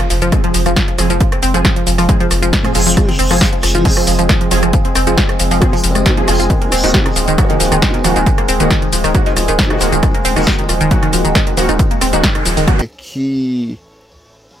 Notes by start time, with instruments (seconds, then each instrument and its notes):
Already playing: synth drone G#3 C4, impact
0.10 sub bass F1, synth arpeggio sound F3, open hi-hat, shaker
0.22 sub bass F1, synth arpeggio sound F3, closed hi-hat, shaker
0.32 synth stab F3 C4 G#4, synth arpeggio sound G#3, kick, cross-stick, closed hi-hat, shaker
0.44 synth arpeggio sound F3, closed hi-hat
0.54 sub bass F1, synth arpeggio sound F3, open hi-hat, shaker
0.66 sub bass F1, synth arpeggio sound F3, cross-stick, closed hi-hat, shaker
0.76 kick, snare, closed hi-hat, shaker
0.88 synth arpeggio sound F3, closed hi-hat
0.98 sub bass F1, synth arpeggio sound F3, synth stab F3 C4 G#4, cross-stick, open hi-hat, shaker
1.10 sub bass F1, synth arpeggio sound F3, closed hi-hat, shaker
1.21 synth arpeggio sound F3, kick, closed hi-hat, shaker
1.32 synth arpeggio sound C4, cross-stick, closed hi-hat
1.43 sub bass F1, synth arpeggio sound C4, open hi-hat, shaker
1.54 sub bass F1, synth stab F3 C4 G#4, synth arpeggio sound F3, closed hi-hat, shaker
1.65 synth arpeggio sound F3, kick, cross-stick, snare, closed hi-hat, shaker
1.76 synth arpeggio sound F3, closed hi-hat
1.87 sub bass F1, synth arpeggio sound F3, open hi-hat, shaker
1.98 sub bass F1, synth arpeggio sound F3, cross-stick, open hi-hat, shaker
2.09 synth stab F3 C4 G#4, synth arpeggio sound G#3, kick, closed hi-hat, shaker
2.20 synth arpeggio sound F3, closed hi-hat
2.31 sub bass F1, synth arpeggio sound F3, cross-stick, open hi-hat, shaker
2.42 sub bass F1, synth arpeggio sound F3, closed hi-hat, shaker
2.53 synth arpeggio sound F3, kick, snare, closed hi-hat, shaker
2.64 synth arpeggio sound F3, synth stab F3 C4 G#4, cross-stick, closed hi-hat
2.75 sub bass F1, synth arpeggio sound F3, synth stab F3 C4 G#4, open hi-hat, shaker
2.87 sub bass F1, synth arpeggio sound F3, closed hi-hat, shaker
2.97 synth arpeggio sound F3, kick, cross-stick, closed hi-hat, shaker
3.09 synth arpeggio sound C4, closed hi-hat
3.19 sub bass F1, synth arpeggio sound C4, open hi-hat, shaker
3.31 sub bass F1, synth arpeggio sound F3, synth stab F3 C4 G#4, cross-stick, closed hi-hat, shaker
3.41 synth arpeggio sound F3, kick, snare, closed hi-hat, shaker
3.53 synth arpeggio sound F3, closed hi-hat
3.63 sub bass F1, synth arpeggio sound F3, cross-stick, open hi-hat, shaker
3.75 sub bass F1, synth arpeggio sound F3, closed hi-hat, shaker
3.85 synth stab F3 C4 G#4, synth arpeggio sound G#3, kick, closed hi-hat, shaker
3.97 synth arpeggio sound F3, cross-stick, closed hi-hat
4.07 sub bass F1, synth arpeggio sound F3, open hi-hat, shaker
4.19 sub bass F1, synth arpeggio sound F3, closed hi-hat, shaker
4.29 synth arpeggio sound F3, kick, cross-stick, snare, closed hi-hat, shaker
4.41 synth arpeggio sound F3, closed hi-hat
4.51 sub bass F1, synth arpeggio sound F3, synth stab F3 C4 G#4, open hi-hat, shaker
4.63 sub bass F1, synth arpeggio sound F3, cross-stick, closed hi-hat, shaker
4.73 synth arpeggio sound F3, kick, closed hi-hat, shaker
4.85 synth arpeggio sound C4, closed hi-hat
4.95 sub bass F1, synth arpeggio sound C4, cross-stick, open hi-hat, shaker
5.07 sub bass F1, synth stab F3 C4 G#4, synth arpeggio sound F3, closed hi-hat, shaker
5.18 synth arpeggio sound F3, kick, snare, closed hi-hat, shaker
5.29 synth arpeggio sound F3, cross-stick, closed hi-hat
5.40 sub bass F1, synth arpeggio sound F3, open hi-hat, shaker
5.51 sub bass F1, synth arpeggio sound F3, open hi-hat, shaker
5.62 synth stab F3 C4 G#4, synth arpeggio sound G#3, kick, cross-stick, closed hi-hat, shaker
5.73 synth arpeggio sound F3, closed hi-hat
5.84 sub bass F1, synth arpeggio sound F3, open hi-hat, shaker
5.95 sub bass F1, synth arpeggio sound G#3, cross-stick, closed hi-hat, shaker
6.06 synth arpeggio sound D#3, kick, snare, closed hi-hat, shaker
6.17 synth arpeggio sound F3, synth stab F3 C4 G#4, closed hi-hat
6.28 sub bass F1, synth stab F3 C4 G#4, synth arpeggio sound F3, cross-stick, open hi-hat, shaker
6.40 sub bass F1, synth arpeggio sound F4, closed hi-hat, shaker
6.50 synth arpeggio sound D#3, kick, closed hi-hat, shaker
6.62 synth arpeggio sound A#3, closed hi-hat
6.72 sub bass D#1, synth arpeggio sound C4, cross-stick, open hi-hat, shaker
6.84 sub bass D#1, synth stab D#3 A#3 F#4, synth arpeggio sound D#3, closed hi-hat, shaker
6.94 synth arpeggio sound D#3, kick, snare, closed hi-hat, shaker
7.06 synth arpeggio sound D#3, cross-stick, closed hi-hat
7.16 sub bass D#1, synth arpeggio sound F3, open hi-hat, shaker
7.28 sub bass D#1, synth arpeggio sound D#3, closed hi-hat, shaker
7.38 synth stab D#3 A#3 F#4, synth arpeggio sound F#3, kick, cross-stick, closed hi-hat, shaker
7.50 synth arpeggio sound D#3, closed hi-hat
7.60 sub bass D#1, synth arpeggio sound F3, open hi-hat, shaker
7.72 sub bass D#1, synth arpeggio sound D#3, cross-stick, closed hi-hat, shaker
7.82 synth arpeggio sound D#3, kick, snare, closed hi-hat, shaker
7.94 synth arpeggio sound D#3, closed hi-hat
8.04 sub bass D#1, synth stab D#3 A#3 F#4, synth arpeggio sound F3, cross-stick, open hi-hat, shaker
8.16 sub bass D#1, synth arpeggio sound D#3, closed hi-hat, shaker
8.26 synth arpeggio sound D#3, kick, closed hi-hat, shaker
8.38 synth arpeggio sound A#3, cross-stick, closed hi-hat
8.48 sub bass D#1, synth arpeggio sound C4, open hi-hat, shaker
8.60 sub bass D#1, synth arpeggio sound D#3, synth stab D#3 A#3 F#4, closed hi-hat, shaker
8.71 synth arpeggio sound D#3, kick, cross-stick, snare, closed hi-hat, shaker
8.82 synth arpeggio sound D#3, closed hi-hat
8.93 sub bass D#1, synth arpeggio sound F3, open hi-hat, shaker
9.04 sub bass D#1, synth arpeggio sound D#3, cross-stick, open hi-hat, shaker
9.15 synth stab D#3 A#3 F#4, synth arpeggio sound F#3, kick, closed hi-hat, shaker
9.26 synth arpeggio sound D#3, closed hi-hat
9.37 sub bass D#1, synth arpeggio sound F3, cross-stick, open hi-hat, shaker
9.48 sub bass D#1, synth arpeggio sound D#3, closed hi-hat, shaker
9.59 kick, snare, closed hi-hat, shaker
9.70 synth arpeggio sound D#3, synth stab D#3 A#3 F#4, cross-stick, closed hi-hat
9.81 sub bass D#1, synth stab D#3 A#3 F#4, synth arpeggio sound F3, open hi-hat, shaker
9.92 sub bass D#1, synth arpeggio sound D#3, closed hi-hat, shaker
10.03 synth arpeggio sound D#3, kick, cross-stick, closed hi-hat, shaker
10.14 synth arpeggio sound A#3, closed hi-hat
10.25 sub bass D#1, synth arpeggio sound C4, open hi-hat, shaker
10.36 sub bass D#1, synth arpeggio sound D#3, synth stab D#3 A#3 F#4, cross-stick, closed hi-hat, shaker
10.47 synth arpeggio sound D#3, kick, snare, closed hi-hat, shaker
10.59 synth arpeggio sound D#3, closed hi-hat
10.69 sub bass D#1, synth arpeggio sound F3, cross-stick, open hi-hat, shaker
10.81 sub bass D#1, synth arpeggio sound D#3, closed hi-hat, shaker
10.91 synth stab D#3 A#3 F#4, synth arpeggio sound F#3, kick, closed hi-hat, shaker
11.03 synth arpeggio sound D#3, cross-stick, closed hi-hat
11.13 sub bass D#1, synth arpeggio sound F3, open hi-hat, shaker
11.25 sub bass D#1, synth arpeggio sound D#3, closed hi-hat, shaker
11.35 synth arpeggio sound D#3, kick, cross-stick, snare, closed hi-hat, shaker
11.47 synth arpeggio sound D#3, closed hi-hat
11.57 sub bass D#1, synth stab D#3 A#3 F#4, synth arpeggio sound F3, open hi-hat, shaker
11.69 sub bass D#1, synth arpeggio sound D#3, cross-stick, closed hi-hat, shaker
11.79 synth arpeggio sound D#3, kick, closed hi-hat, noise sweep, shaker
11.91 synth arpeggio sound A#3, closed hi-hat
12.01 sub bass D#1, synth arpeggio sound C4, cross-stick, open hi-hat, shaker
12.13 sub bass D#1, synth arpeggio sound D#3, synth stab D#3 A#3 F#4, closed hi-hat, shaker
12.23 synth arpeggio sound D#3, kick, snare, closed hi-hat, shaker
12.35 synth arpeggio sound D#3, cross-stick, closed hi-hat
12.46 sub bass D#1, synth arpeggio sound F3, open hi-hat, shaker
12.57 sub bass D#1, synth arpeggio sound D#3, open hi-hat, shaker
12.68 synth stab D#3 A#3 F#4, synth arpeggio sound F#3, kick, cross-stick, closed hi-hat, shaker
12.79 synth arpeggio sound D#3, closed hi-hat